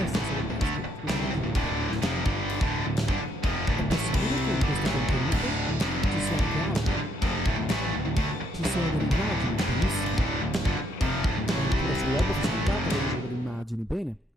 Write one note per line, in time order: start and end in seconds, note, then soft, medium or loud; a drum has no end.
0.03 0.14 D1 medium
0.03 0.14 D2 medium
0.03 0.13 A2 medium
0.14 0.36 A1 medium
0.14 0.37 A2 medium
0.14 0.37 E3 loud
0.14 0.38 A3 medium
0.14 snare loud
0.14 crash medium
0.37 0.49 D1 medium
0.37 0.49 D2 medium
0.37 0.49 A2 medium
0.49 0.60 D1 medium
0.49 0.62 D2 medium
0.49 0.61 A2 medium
0.61 0.72 D2 loud
0.61 0.72 D3 medium
0.61 0.72 A3 loud
0.61 kick loud
0.61 crash medium
0.73 muted picked electric bass stroke soft
0.73 muted distorted electric guitar stroke medium
0.84 muted distorted electric guitar stroke medium
0.84 muted picked electric bass stroke soft
1.08 1.30 C2 medium
1.08 1.31 C3 loud
1.08 1.31 G3 loud
1.08 1.32 C4 loud
1.08 snare loud
1.08 crash medium
1.31 1.42 D1 medium
1.31 1.42 D2 medium
1.31 1.42 A2 medium
1.43 1.55 D1 medium
1.43 1.54 D2 medium
1.43 1.54 A2 medium
1.55 1.88 D1 loud
1.55 1.88 D2 medium
1.55 1.89 A2 loud
1.55 1.90 D3 loud
1.55 kick loud
1.55 crash medium
1.90 2.01 D1 medium
1.90 2.02 D2 medium
1.90 2.02 A2 medium
1.90 snare soft
2.02 2.24 F1 medium
2.02 2.25 F2 medium
2.02 2.25 C3 loud
2.02 2.25 F3 loud
2.02 snare loud
2.02 crash medium
2.25 2.59 G1 loud
2.25 2.60 G2 medium
2.25 2.60 D3 medium
2.25 2.61 G3 loud
2.25 kick loud
2.50 crash medium
2.61 2.83 D1 medium
2.61 2.83 D2 medium
2.61 2.84 A2 medium
2.61 2.85 D3 loud
2.61 kick loud
2.85 3.07 D1 medium
2.85 3.04 D2 medium
2.85 3.04 A2 medium
2.97 snare loud
2.97 crash medium
3.08 3.20 G1 loud
3.08 3.20 G2 medium
3.08 3.20 D3 loud
3.08 kick loud
3.21 muted distorted electric guitar stroke medium
3.21 muted picked electric bass stroke soft
3.43 3.66 F1 medium
3.43 3.67 F2 loud
3.43 3.67 C3 loud
3.43 3.67 F3 loud
3.43 kick loud
3.43 crash medium
3.67 3.79 D1 medium
3.67 3.78 D2 medium
3.67 3.79 A2 loud
3.67 kick loud
3.79 3.91 D1 medium
3.79 3.91 D2 medium
3.79 3.90 A2 medium
3.91 4.13 A1 loud
3.91 4.14 A2 loud
3.91 4.14 E3 loud
3.91 4.15 A3 loud
3.91 snare loud
3.91 crash medium
4.14 4.58 C2 medium
4.14 4.61 C3 medium
4.14 4.61 G3 loud
4.14 4.62 C4 loud
4.14 kick loud
4.14 crash loud
4.38 crash medium
4.61 4.84 G1 medium
4.61 4.85 G2 medium
4.61 4.85 D3 loud
4.61 4.85 G3 loud
4.61 kick loud
4.85 5.08 A1 loud
4.85 5.09 A2 loud
4.85 5.09 E3 loud
4.85 5.09 A3 loud
4.85 snare loud
4.85 crash medium
5.09 5.31 F1 loud
5.09 5.32 F2 loud
5.09 5.32 C3 loud
5.09 5.33 F3 loud
5.09 kick loud
5.32 5.66 D1 loud
5.32 5.67 D2 medium
5.32 5.67 A2 loud
5.32 5.68 D3 loud
5.32 kick loud
5.32 crash loud
5.32 crash medium
5.68 5.79 D1 medium
5.68 5.80 D2 medium
5.68 5.80 A2 medium
5.80 6.02 F1 medium
5.80 6.03 F2 loud
5.80 6.03 C3 loud
5.80 6.04 F3 loud
5.80 snare loud
5.80 crash medium
6.03 6.37 G1 medium
6.03 6.39 G2 medium
6.03 6.39 D3 loud
6.03 6.39 G3 loud
6.03 kick loud
6.27 crash medium
6.39 6.61 D1 medium
6.39 6.63 D2 medium
6.39 6.63 A2 medium
6.39 6.63 D3 loud
6.39 kick loud
6.63 6.85 D1 medium
6.63 6.82 D2 medium
6.63 6.83 A2 medium
6.75 snare loud
6.75 crash medium
6.86 6.98 G1 medium
6.86 6.98 G2 loud
6.86 6.98 D3 loud
6.86 kick loud
6.98 muted distorted electric guitar stroke medium
6.98 muted picked electric bass stroke soft
7.22 7.44 F1 loud
7.22 7.45 F2 medium
7.22 7.45 C3 loud
7.22 7.45 F3 loud
7.22 kick loud
7.22 crash medium
7.46 7.57 D1 loud
7.46 7.56 D2 medium
7.46 7.57 A2 loud
7.46 kick loud
7.58 7.69 D1 medium
7.58 7.68 D2 medium
7.58 7.68 A2 medium
7.69 7.92 A1 loud
7.69 7.92 A2 medium
7.69 7.93 E3 medium
7.69 7.93 A3 loud
7.69 snare loud
7.69 crash medium
7.93 8.04 D1 medium
7.93 8.04 D2 medium
7.93 8.04 A2 medium
8.05 8.16 D1 medium
8.05 8.17 D2 medium
8.05 8.17 A2 medium
8.16 8.28 D2 loud
8.16 8.28 D3 loud
8.16 8.28 A3 loud
8.16 kick loud
8.16 crash medium
8.28 muted distorted electric guitar stroke medium
8.28 muted picked electric bass stroke soft
8.41 muted distorted electric guitar stroke medium
8.41 muted picked electric bass stroke soft
8.53 snare soft
8.63 8.86 C2 medium
8.63 8.87 C3 loud
8.63 8.87 G3 loud
8.63 8.87 C4 loud
8.63 snare loud
8.63 crash medium
8.87 8.99 D1 medium
8.87 8.99 D2 medium
8.87 9.00 A2 medium
8.99 9.11 D1 medium
8.99 9.10 D2 medium
8.99 9.11 A2 medium
9.11 9.45 D1 loud
9.11 9.45 D2 loud
9.11 9.46 A2 loud
9.11 9.47 D3 loud
9.11 kick loud
9.11 crash medium
9.46 9.58 D1 medium
9.46 9.58 D2 medium
9.46 9.59 A2 medium
9.58 9.81 F1 medium
9.58 9.82 F2 loud
9.58 9.82 C3 loud
9.58 9.82 F3 loud
9.58 snare loud
9.58 crash medium
9.82 10.15 G1 medium
9.82 10.17 G2 loud
9.82 10.17 D3 medium
9.82 10.18 G3 loud
9.82 kick loud
10.06 crash medium
10.18 10.40 D1 loud
10.18 10.41 D2 medium
10.18 10.41 A2 medium
10.18 10.41 D3 loud
10.18 kick loud
10.42 10.64 D1 medium
10.42 10.61 D2 medium
10.42 10.61 A2 medium
10.53 snare loud
10.53 crash medium
10.65 10.76 G1 loud
10.65 10.76 G2 loud
10.65 10.77 D3 loud
10.65 kick loud
10.78 muted picked electric bass stroke soft
10.78 muted distorted electric guitar stroke medium
11.01 11.23 F1 loud
11.01 11.24 F2 medium
11.01 11.24 C3 loud
11.01 11.24 F3 loud
11.01 kick loud
11.01 crash medium
11.24 11.35 D1 loud
11.24 11.36 D2 medium
11.24 11.36 A2 loud
11.24 kick loud
11.36 11.47 D1 medium
11.36 11.49 D2 medium
11.36 11.48 A2 medium
11.48 11.70 A1 medium
11.48 11.72 A2 loud
11.48 11.72 E3 medium
11.48 11.72 A3 loud
11.48 snare loud
11.48 crash medium
11.72 12.16 C2 medium
11.72 12.19 C3 medium
11.72 12.19 G3 loud
11.72 12.19 C4 loud
11.72 kick loud
11.95 crash medium
12.19 12.41 G1 medium
12.19 12.43 G2 loud
12.19 12.43 D3 medium
12.19 12.43 G3 medium
12.19 kick loud
12.32 snare soft
12.43 12.65 A1 medium
12.43 12.66 A2 medium
12.43 12.66 E3 loud
12.43 12.67 A3 loud
12.43 snare loud
12.43 crash medium
12.66 12.89 F1 medium
12.66 12.90 F2 medium
12.66 12.91 C3 loud
12.66 12.90 F3 loud
12.66 kick loud
12.90 13.13 D1 loud
12.90 13.10 D2 loud
12.90 13.10 A2 loud
12.90 13.10 D3 loud
12.90 snare loud
12.90 ride bell medium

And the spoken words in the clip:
essere solo testo, scusami il giro di parole è possibile che in questo contenuto ci sia anche altro. Ci siano delle immagini, benissimo. La lettura sul web è facilitata dall'uso delle immagini, bene.